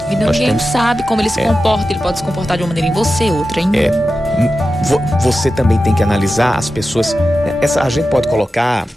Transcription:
0.00 1.15 D2 medium
0.00 1.68 A2 medium
0.00 0.06 D3 medium
0.00 0.27 E5 medium
0.06 0.61 D3 medium
0.18 tabla ke medium
0.27 0.48 D5 medium
0.45 0.99 F#5 medium
0.45 tabla na medium
0.61 2.21 D3 medium
0.71 tabla te medium
0.97 1.25 G5 medium
0.97 tabla te medium
1.10 tabla te medium
1.15 3.29 D2 medium
1.23 1.51 A5 loud
1.23 tabla ke medium
1.36 tabla te medium
1.49 2.27 G5 medium
1.49 tabla na medium
1.49 tabla ge medium
1.68 3.83 A2 medium
1.75 tabla ge medium
2.01 tabla na medium
2.21 2.76 D3 medium
2.27 tabla na medium
2.53 tabla te medium
2.65 tabla te medium
2.76 4.39 D3 medium
2.76 tabla ke medium
2.81 2.96 F#5 medium
2.92 3.71 A5 loud
2.92 tabla te medium
3.05 tabla tin medium
3.05 tabla ge medium
3.30 5.44 D2 medium
3.30 tabla na medium
3.56 tabla na medium
3.83 5.98 A2 medium
3.83 4.11 D5 medium
3.83 tabla ke medium
4.08 4.62 E5 medium
4.08 tabla na medium
4.34 tabla ke medium
4.39 4.92 D3 medium
4.60 4.66 G5 medium
4.60 tabla na medium
4.60 tabla ge medium
4.65 5.14 F#5 medium
4.86 tabla te medium
4.92 6.54 D3 medium
5.12 5.38 G5 medium
5.12 tabla na medium
5.12 tabla ge medium
5.37 5.63 A5 medium
5.37 5.42 A#5 medium
5.37 tabla ge soft
5.45 7.62 D2 medium
5.64 6.38 G5 medium
5.64 tabla na loud
5.64 tabla ge medium
5.77 6.51 G4 medium
5.89 tabla ge medium
5.98 8.15 A2 medium
6.15 tabla na medium
6.41 tabla na medium
6.54 7.07 D3 medium
6.66 tabla te medium
6.80 tabla te medium
6.93 7.10 E5 medium
6.93 tabla ke medium
7.06 8.41 D3 medium
7.06 7.20 E4 medium
7.06 7.84 D5 medium
7.06 tabla te medium
7.18 8.21 D4 medium
7.18 tabla tin medium
7.18 tabla ge medium
7.44 tabla na medium
7.63 8.41 D2 medium
7.70 tabla na medium
7.96 8.24 D5 medium
7.96 tabla ke medium
8.15 8.41 A2 medium
8.21 8.41 E5 medium
8.21 tabla te medium
8.34 8.41 E4 medium
8.34 tabla te medium

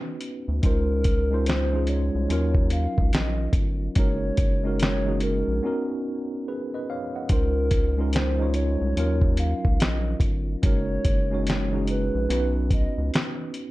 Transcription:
0.00 0.32 B3 medium
0.00 0.32 C#4 medium
0.00 0.33 D#4 medium
0.00 0.33 F#4 medium
0.00 0.34 B4 medium
0.21 closed hi-hat medium
0.48 0.61 D2 medium
0.62 2.10 C#2 loud
0.62 1.01 G#3 medium
0.62 1.02 C#4 medium
0.62 1.02 D#4 medium
0.62 1.03 F4 medium
0.62 1.49 A#4 loud
0.62 1.03 C5 medium
0.62 kick loud
0.62 closed hi-hat medium
1.04 kick medium
1.04 closed hi-hat medium
1.31 1.52 G#3 medium
1.31 1.52 C#4 medium
1.31 1.53 D#4 medium
1.31 1.53 F4 medium
1.31 1.53 C5 medium
1.46 1.91 C5 medium
1.46 snare medium
1.46 closed hi-hat medium
1.72 2.30 G#3 medium
1.72 2.28 C#4 medium
1.72 2.29 D#4 medium
1.72 2.30 F4 medium
1.72 2.31 G#4 medium
1.87 2.68 C#5 medium
1.87 closed hi-hat medium
2.15 2.28 C2 medium
2.29 2.87 D#2 loud
2.29 3.65 F#3 medium
2.29 3.65 C#4 medium
2.29 3.65 D#4 medium
2.29 3.66 F4 medium
2.29 3.66 A#4 medium
2.29 closed hi-hat medium
2.55 kick medium
2.70 3.10 F5 medium
2.70 closed hi-hat medium
2.98 3.11 C#2 medium
2.98 kick medium
3.13 3.48 A#1 medium
3.13 3.51 D#5 medium
3.13 snare loud
3.13 closed hi-hat medium
3.53 3.89 G1 medium
3.53 kick medium
3.53 closed hi-hat medium
3.95 4.31 F#1 loud
3.95 4.35 G#3 medium
3.95 4.35 C#4 medium
3.95 4.36 D#4 medium
3.95 4.36 F#4 medium
3.95 4.76 C#5 loud
3.95 kick loud
3.95 closed hi-hat medium
4.00 4.37 A#4 medium
4.37 5.44 F#1 loud
4.37 kick medium
4.37 closed hi-hat medium
4.63 4.85 G#3 medium
4.63 4.85 C#4 medium
4.63 4.85 D#4 medium
4.63 4.86 F#4 medium
4.63 4.86 A#4 medium
4.80 5.18 C#5 medium
4.80 snare medium
4.80 closed hi-hat medium
5.05 5.63 G#3 medium
5.05 5.63 C#4 medium
5.05 5.64 D#4 medium
5.05 5.64 F#4 medium
5.05 5.65 G#4 medium
5.20 5.86 A#4 medium
5.20 closed hi-hat medium
5.48 5.61 A#1 medium
5.63 6.98 B3 medium
5.63 6.99 C#4 medium
5.63 6.99 D#4 medium
5.63 7.00 F#4 medium
5.63 6.48 A#4 medium
6.48 6.72 G#4 medium
6.48 6.72 B4 medium
6.74 6.89 B4 medium
6.74 6.88 D#5 medium
6.90 7.14 C#5 medium
6.90 7.14 F5 medium
7.16 7.55 D#5 soft
7.16 7.55 F#5 medium
7.29 8.77 C#2 loud
7.29 7.68 G#3 medium
7.29 7.68 C#4 medium
7.29 7.69 D#4 medium
7.29 7.69 F4 medium
7.29 8.10 A#4 loud
7.29 7.70 C5 medium
7.29 kick loud
7.29 closed hi-hat medium
7.71 kick medium
7.71 closed hi-hat medium
7.97 8.18 G#3 medium
7.97 8.19 C#4 medium
7.97 8.19 D#4 medium
7.97 8.20 F4 medium
7.97 8.20 A#4 medium
8.13 8.51 C5 medium
8.13 snare medium
8.13 closed hi-hat medium
8.39 8.96 G#3 medium
8.39 8.96 C#4 medium
8.39 8.96 D#4 medium
8.39 8.97 F4 medium
8.39 8.98 C#5 medium
8.54 9.35 C#5 medium
8.54 closed hi-hat medium
8.81 8.94 C2 medium
8.96 9.54 D#2 loud
8.96 10.31 F#3 medium
8.96 10.32 C#4 medium
8.96 10.32 D#4 medium
8.96 10.33 F4 medium
8.96 10.33 A#4 medium
8.96 closed hi-hat medium
9.21 kick medium
9.37 9.83 F5 medium
9.37 closed hi-hat medium
9.65 9.78 C#2 medium
9.65 kick medium
9.80 10.15 A#1 medium
9.80 10.18 D#5 medium
9.80 snare loud
9.80 closed hi-hat medium
10.20 10.56 G1 medium
10.20 kick medium
10.20 closed hi-hat medium
10.62 10.98 F#1 loud
10.62 11.01 G#3 medium
10.62 11.02 C#4 medium
10.62 11.02 D#4 medium
10.62 11.03 F#4 medium
10.62 11.03 A#4 medium
10.62 11.43 C#5 loud
10.62 kick loud
10.62 closed hi-hat medium
11.05 12.10 F#1 loud
11.05 kick medium
11.05 closed hi-hat medium
11.31 11.52 G#3 medium
11.31 11.52 C#4 medium
11.31 11.52 D#4 medium
11.31 11.53 F#4 medium
11.31 11.53 C#5 medium
11.47 11.85 C#5 medium
11.47 snare medium
11.47 closed hi-hat medium
11.72 12.29 G#3 medium
11.72 12.29 C#4 medium
11.72 12.29 D#4 medium
11.72 12.30 F#4 medium
11.72 12.31 G#4 medium
11.87 12.69 B4 medium
11.87 closed hi-hat medium
12.15 12.27 A#1 medium
12.29 12.87 B1 loud
12.29 13.65 B3 medium
12.29 13.65 C#4 medium
12.29 13.66 D#4 medium
12.29 13.66 F#4 medium
12.29 13.67 B4 medium
12.29 closed hi-hat medium
12.71 13.10 D#5 medium
12.71 kick medium
12.71 closed hi-hat medium
12.98 13.11 C#2 medium
13.14 snare loud
13.14 closed hi-hat medium
13.54 closed hi-hat medium

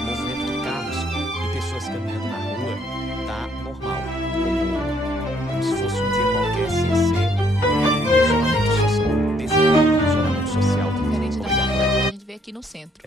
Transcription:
0.00 0.36 D2 medium
0.00 0.16 B3 soft
0.00 0.65 D4 medium
0.00 0.16 G4 soft
0.00 0.40 F5 medium
0.00 0.64 D6 medium
0.17 0.39 B3 soft
0.17 0.39 G4 soft
0.40 0.82 D2 medium
0.40 0.62 B3 soft
0.40 0.63 G4 soft
0.40 1.34 G5 medium
0.63 0.87 B3 soft
0.63 0.89 F4 medium
0.63 0.85 G4 soft
0.63 0.89 F6 medium
0.87 1.30 E2 medium
0.87 1.10 C4 soft
0.87 0.97 E4 medium
0.87 1.10 G4 soft
0.87 1.12 E6 medium
1.11 1.34 C4 soft
1.11 1.21 D4 medium
1.11 1.35 G4 soft
1.11 1.36 D6 medium
1.35 1.78 F2 medium
1.35 1.59 C4 soft
1.35 1.84 C4 medium
1.35 1.58 G#4 soft
1.35 1.83 G#5 medium
1.35 1.84 C6 medium
1.60 1.83 C4 soft
1.60 1.84 G#4 soft
1.83 2.29 G2 medium
1.83 1.93 G3 medium
1.83 2.29 C4 medium
1.83 2.30 E4 soft
1.83 2.32 E5 medium
1.83 1.92 G5 medium
2.07 2.20 A3 soft
2.07 2.12 A5 medium
2.19 2.33 B3 medium
2.19 2.32 B5 medium
2.31 2.81 G2 soft
2.31 2.57 A3 soft
2.31 2.82 D4 soft
2.31 2.82 F4 soft
2.31 2.82 D5 soft
2.31 2.57 A5 medium
2.56 2.83 B3 soft
2.56 2.82 B5 medium
2.80 3.60 C2 medium
2.80 3.57 C4 medium
2.80 3.61 C4 soft
2.80 3.63 E4 soft
2.80 3.56 E5 soft
2.80 3.55 C6 medium
3.82 4.27 C2 medium
3.82 4.27 C3 medium
3.82 4.05 G4 medium
3.82 3.90 G5 medium
3.82 4.06 G5 medium
4.05 4.77 E4 medium
4.05 4.76 E5 medium
4.05 4.79 E5 medium
4.30 4.78 B1 medium
4.30 4.79 B2 medium
4.77 5.73 C2 medium
4.77 5.73 C3 medium
4.77 5.26 D4 medium
4.77 5.25 D5 medium
4.77 5.26 D5 medium
5.25 5.49 C4 medium
5.25 5.33 C5 medium
5.25 5.50 C5 medium
5.48 5.73 E4 medium
5.48 5.56 E5 medium
5.48 5.73 E5 medium
5.72 6.19 G1 medium
5.72 6.19 G2 medium
5.72 5.97 G4 medium
5.72 5.96 G5 medium
5.72 5.81 G5 medium
5.97 6.43 B4 medium
5.97 6.44 B5 medium
5.97 6.43 B5 medium
6.20 6.67 A1 medium
6.20 6.67 A2 medium
6.43 6.56 A4 medium
6.43 6.56 A5 medium
6.54 6.69 G4 medium
6.54 6.67 G5 medium
6.66 7.13 F1 medium
6.66 7.14 F2 medium
6.66 6.91 F4 medium
6.66 6.90 F5 medium
6.90 7.14 E4 medium
6.90 7.14 E5 medium
6.90 6.99 E5 medium
7.14 7.60 G1 medium
7.14 7.61 G2 medium
7.14 7.23 F4 medium
7.14 7.37 F5 medium
7.14 7.22 F5 medium
7.37 7.46 G4 medium
7.37 7.45 G5 medium
7.37 7.60 G5 medium
7.60 7.99 D2 medium
7.60 7.99 D3 medium
7.60 7.69 B4 loud
7.60 7.83 B5 medium
7.60 7.84 B5 medium
7.82 7.92 D5 loud
7.82 8.06 D6 medium
7.82 7.92 D6 medium
8.06 8.46 D#2 medium
8.06 8.46 D#3 medium
8.06 8.30 C5 loud
8.06 8.30 C6 medium
8.30 8.43 A#4 loud
8.30 8.42 A#5 loud
8.30 8.42 A#5 medium
8.41 8.55 C5 medium
8.41 8.53 C6 medium
8.41 8.54 C6 medium
8.53 8.94 G#1 loud
8.53 8.94 G#2 medium
8.53 8.79 A#4 loud
8.53 8.78 A#5 medium
8.77 9.03 G#4 loud
8.77 8.85 G#5 medium
8.77 9.02 G#5 medium
9.01 9.41 D2 medium
9.01 9.42 D2 medium
9.49 9.90 D#2 loud
9.49 9.90 D#2 medium
9.49 9.73 G4 loud
9.49 9.71 G5 medium
9.49 9.72 G5 medium
9.72 9.99 D#4 loud
9.72 9.80 D#5 loud
9.72 9.98 D#5 medium
9.97 10.39 F1 medium
9.97 10.39 F2 medium
9.97 10.23 D4 loud
9.97 10.22 D5 medium
9.97 10.23 D5 medium
10.22 10.49 C4 medium
10.22 10.48 C5 medium
10.22 10.32 C5 medium
10.47 10.89 G1 medium
10.47 10.90 G2 medium
10.47 11.23 B3 medium
10.47 11.21 B4 medium
10.98 11.39 D2 medium
10.98 11.40 D2 medium
11.47 12.12 C2 medium
11.47 12.12 C4 medium
11.47 12.12 G4 medium
11.47 11.70 G5 loud
11.47 11.70 G5 medium
11.71 12.12 D#5 loud
11.71 12.12 D#5 medium

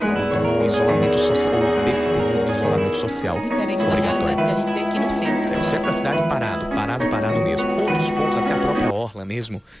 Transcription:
0.00 3.35 E2 medium
0.00 0.12 G#3 loud
0.00 3.32 D#4 medium
0.00 3.32 F#4 medium
0.00 3.32 G#4 medium
0.00 1.75 B4 loud
0.00 0.88 D#5 loud
0.00 3.33 E5 medium
0.00 3.04 F#5 loud
0.16 0.35 E4 medium
0.30 0.41 D#3 medium
0.30 1.17 C#5 medium
0.45 0.64 A#4 medium
0.60 0.71 G#3 medium
0.60 2.33 A#4 medium
0.74 0.93 G#4 loud
0.89 0.99 D#3 loud
0.89 2.62 D#5 medium
1.03 1.22 E4 medium
1.18 2.04 C#5 medium
1.32 1.51 C#4 medium
1.47 1.58 A#3 medium
1.47 3.20 G#4 medium
1.61 1.80 D#4 medium
1.76 1.87 G#3 medium
1.76 4.08 B4 medium
1.90 2.09 E4 medium
2.05 2.16 D#3 medium
2.05 2.92 C#5 medium
2.19 2.39 A#4 medium
2.34 2.45 G#3 medium
2.34 3.53 A#4 medium
2.49 2.68 G#4 medium
2.63 2.74 D#3 medium
2.63 3.53 D#5 medium
2.78 2.97 E4 medium
2.93 3.50 C#5 medium
3.07 3.26 C#4 medium
3.21 3.32 A#3 medium
3.21 4.95 G#4 medium
3.36 3.49 D#4 medium
3.50 6.85 C#2 medium
3.50 3.61 B3 medium
3.50 6.82 B3 medium
3.50 3.70 D#4 medium
3.50 6.82 E4 medium
3.50 5.25 C#5 medium
3.79 3.91 D#3 medium
3.79 3.99 E4 medium
3.79 4.66 D#5 medium
4.09 4.20 B3 medium
4.09 5.83 B4 medium
4.09 4.28 C#5 medium
4.38 4.49 D#3 medium
4.38 4.57 B4 medium
4.38 6.12 E5 medium
4.67 4.86 E4 medium
4.67 5.54 D#5 medium
4.96 5.07 C#4 medium
4.96 5.15 C#4 medium
4.96 6.70 G#4 medium
5.25 5.36 B3 medium
5.25 5.44 D#4 medium
5.25 6.99 C#5 medium
5.55 5.66 D#3 medium
5.55 5.74 E4 medium
5.55 6.41 D#5 medium
5.83 5.94 B3 medium
5.83 7.57 B4 medium
5.83 6.03 C#5 medium
6.13 6.24 D#3 medium
6.13 6.32 B4 medium
6.13 7.03 E5 medium
6.42 6.61 E4 medium
6.42 7.28 D#5 medium
6.71 6.82 C#4 medium
6.71 6.90 C#4 medium
6.71 8.45 G#4 medium
7.00 8.90 C#2 medium
7.00 7.11 B3 medium
7.00 8.90 B3 medium
7.00 7.19 D#4 medium
7.00 8.90 F#4 medium
7.00 8.74 C#5 medium
7.29 7.40 D#3 medium
7.29 7.48 F#4 medium
7.29 8.16 D#5 medium
7.58 7.69 B3 medium
7.58 8.90 B4 medium
7.58 7.77 C#5 medium
7.87 7.98 D#3 medium
7.87 8.07 B4 medium
7.87 8.90 F#5 medium
8.17 8.36 F#4 medium
8.17 8.90 D#5 medium
8.46 8.57 C#4 medium
8.46 8.65 C#4 medium
8.46 8.90 G#4 medium
8.75 8.86 B3 medium
8.75 8.90 D#4 loud
8.75 8.90 C#5 loud

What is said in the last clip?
ou do isolamento social, ou desse período de isolamento social. Diferente da realidade que a gente vê aqui no centro. É, o centro da cidade parado, parado, parado mesmo. Outros pontos, até a própria Orla mesmo,